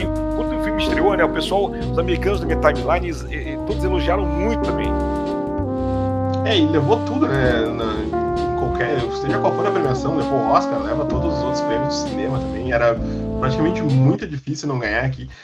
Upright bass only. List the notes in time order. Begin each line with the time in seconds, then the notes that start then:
Already playing: G1
1.81 B1
3.69 C2
5.28 muted upright bass stroke
5.58 G2
7.45 D#2
8.68 F2
8.99 C#2
9.30 A#2
11.11 D2
12.35 F2
12.66 C2
12.97 A1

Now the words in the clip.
que quando o filme estreou, né, o pessoal, os americanos da minha timeline, todos elogiaram muito também. É, e levou tudo, né? Na, em qualquer. Seja qual for a premiação, levou o Oscar, leva todos os outros prêmios de cinema também. Era praticamente muito difícil não ganhar aqui.